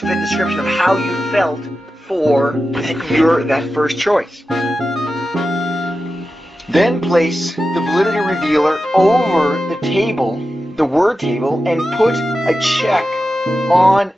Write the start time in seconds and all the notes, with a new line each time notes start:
0.02 F2 G#3 C4 D#4 G4 G#5
0.30 F2 G#3 C4 D#4 G4 F5
0.47 D#5
0.61 C5
0.86 A#2 C4 C#4 F4 G#4 A#4
2.26 A#2 C4 C#4 F4 A#4
2.53 A#2 C4 C#4 F4 G4
3.10 A#2 C4 C#4 F4 A#4
4.50 A#2 C4 C#4 F4 A#4 D#5 F5 G#5
4.79 A#2 C4 C#4 F4 G#4 F5
4.95 D#5
5.08 A#4
5.34 F3 C4 D#4 G4 G#4 A#4 C#5 F5
6.74 F3 C4 D#4 G4 G#4
7.01 F3 C4 D#4 G4 G#4
7.57 F3 C4 D#4 G4 G#4 A#5
7.88 G#5
8.03 F5
8.16 G#5
8.30 F5
8.43 D#5
8.57 C5
8.70 D#5
8.85 C5
8.97 F3 C4 D#4 G4 G#4 C5
9.26 F3 C4 D#4 G4 G#4
9.82 C#3 B3 D#4 F4 G#4
11.22 C#3 B3 D#4 F4 G#4
11.50 C#3 B3 D#4 F4 G#4
11.79 F5
12.06 C3 A#3 D#4 E4 G4
12.34 E5
12.64 D#5
12.79 C5
12.92 E4 G#4 C5
13.46 C3 A#3 D#4 E4 A#4
13.74 C3 A#3 D#4 E4 G4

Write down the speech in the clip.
fit the description of how you felt for your that first choice. Then place the validity revealer over the table, the word table, and put a check on